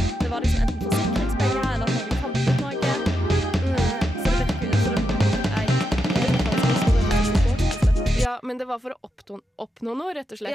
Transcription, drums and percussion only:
0.09 closed hi-hat, maracas
0.20 kick, snare, closed hi-hat
0.33 maracas
0.44 open hi-hat, high conga
0.57 closed hi-hat, maracas
0.68 kick, closed hi-hat
0.81 closed hi-hat, low conga, maracas
0.92 snare, open hi-hat
1.05 closed hi-hat, low conga, maracas
1.16 kick, snare, closed hi-hat, high conga, maracas
1.29 maracas
1.40 open hi-hat
1.52 closed hi-hat, maracas
1.63 kick, closed hi-hat
1.76 closed hi-hat, high conga, maracas
1.87 snare, open hi-hat
1.99 closed hi-hat, maracas
2.11 kick, snare, closed hi-hat
2.34 open hi-hat, high conga
2.47 snare, closed hi-hat, low conga, maracas
2.59 kick, closed hi-hat
2.71 closed hi-hat, maracas
2.82 snare, open hi-hat
2.95 closed hi-hat, maracas
3.06 kick, snare, closed hi-hat, high conga, maracas
3.19 maracas
3.30 snare, open hi-hat
3.42 closed hi-hat, maracas
3.54 kick, snare, closed hi-hat
3.66 closed hi-hat, high conga, maracas
3.78 snare, open hi-hat
3.90 closed hi-hat, maracas
4.01 kick, snare, closed hi-hat, maracas
4.15 maracas
4.25 snare, open hi-hat, high conga
4.38 closed hi-hat, maracas
4.49 kick, snare, closed hi-hat, maracas
4.62 closed hi-hat, low conga, maracas
4.73 snare, open hi-hat
4.85 closed hi-hat, low conga, maracas
4.96 kick, snare, closed hi-hat, high conga, maracas
5.09 snare, closed hi-hat, maracas
5.20 snare, open hi-hat
5.32 snare, closed hi-hat, maracas
5.44 kick, snare, closed hi-hat, maracas
5.57 snare, closed hi-hat, high conga, maracas
5.68 snare, open hi-hat
5.81 snare, closed hi-hat, maracas
5.91 kick, snare, closed hi-hat, maracas
5.98 snare
6.04 snare, closed hi-hat, maracas
6.10 snare
6.16 snare, open hi-hat, high conga
6.22 snare
6.28 snare, closed hi-hat, low conga, maracas
6.34 snare
6.39 kick, snare, closed hi-hat, maracas
6.46 snare
6.52 snare, closed hi-hat, maracas
6.58 snare
6.63 snare, open hi-hat
6.70 snare
6.76 snare, maracas
6.82 snare
6.87 kick, closed hi-hat, crash, high conga, cabasa, maracas
7.00 cabasa
7.11 finger snap, open hi-hat, maracas
7.24 closed hi-hat, cabasa, maracas
7.35 kick, snare, closed hi-hat, cabasa, maracas
7.47 closed hi-hat, high conga, cabasa
7.59 open hi-hat, maracas
7.71 finger snap, closed hi-hat, cabasa, maracas
7.82 kick, closed hi-hat, cabasa, maracas
7.96 cabasa
8.06 open hi-hat, high conga, maracas
8.19 closed hi-hat, cabasa, maracas

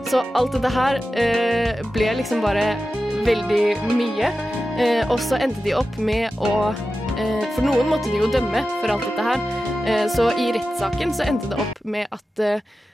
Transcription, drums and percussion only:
0.06 cross-stick, closed hi-hat
0.24 closed hi-hat
0.38 closed hi-hat
0.55 kick, cross-stick, closed hi-hat
0.70 kick, closed hi-hat
0.86 closed hi-hat
1.01 closed hi-hat
1.20 closed hi-hat
1.34 cross-stick, closed hi-hat
1.51 closed hi-hat
1.65 kick, closed hi-hat
1.83 closed hi-hat
1.97 kick, crash
2.30 closed hi-hat
2.46 kick, closed hi-hat
2.61 cross-stick, closed hi-hat
2.79 closed hi-hat
2.93 closed hi-hat
3.10 closed hi-hat
3.25 kick, closed hi-hat
3.42 closed hi-hat
3.57 closed hi-hat
3.75 closed hi-hat
3.90 cross-stick, closed hi-hat
4.06 closed hi-hat
4.21 open hi-hat
4.39 closed hi-hat
4.53 closed hi-hat
4.85 closed hi-hat
5.02 kick, closed hi-hat
5.17 cross-stick, closed hi-hat
5.49 open hi-hat
5.66 cross-stick, closed hi-hat
5.80 kick, closed hi-hat
5.98 closed hi-hat
6.12 kick, closed hi-hat
6.31 closed hi-hat
6.45 cross-stick, closed hi-hat
6.62 closed hi-hat
6.76 closed hi-hat
6.94 closed hi-hat
7.08 kick, closed hi-hat
7.25 closed hi-hat
7.40 closed hi-hat
7.58 kick, closed hi-hat
7.72 cross-stick, closed hi-hat
7.91 closed hi-hat
8.05 closed hi-hat
8.22 closed hi-hat
8.37 kick, closed hi-hat
8.54 closed hi-hat
8.69 closed hi-hat
8.87 closed hi-hat
9.02 cross-stick, closed hi-hat
9.33 closed hi-hat
9.51 closed hi-hat
9.65 closed hi-hat
9.98 closed hi-hat
10.14 kick, closed hi-hat
10.29 cross-stick, closed hi-hat
10.47 closed hi-hat
10.62 closed hi-hat
10.78 cross-stick, closed hi-hat
10.93 kick, closed hi-hat
11.09 closed hi-hat
11.24 kick, closed hi-hat
11.42 closed hi-hat
11.58 snare

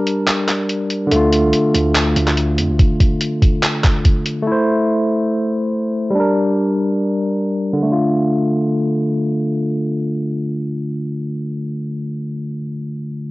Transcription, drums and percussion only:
0.07 closed hi-hat
0.28 clap, closed hi-hat
0.48 clap, closed hi-hat
0.69 closed hi-hat
0.90 closed hi-hat
1.11 closed hi-hat
1.33 closed hi-hat
1.53 closed hi-hat
1.75 closed hi-hat
1.95 clap, closed hi-hat
2.16 closed hi-hat
2.27 clap
2.37 closed hi-hat
2.58 closed hi-hat
2.79 kick, closed hi-hat
3.00 kick, closed hi-hat
3.21 closed hi-hat
3.42 kick, closed hi-hat
3.63 clap, closed hi-hat
3.84 kick, clap, closed hi-hat
4.05 kick, closed hi-hat
4.26 closed hi-hat

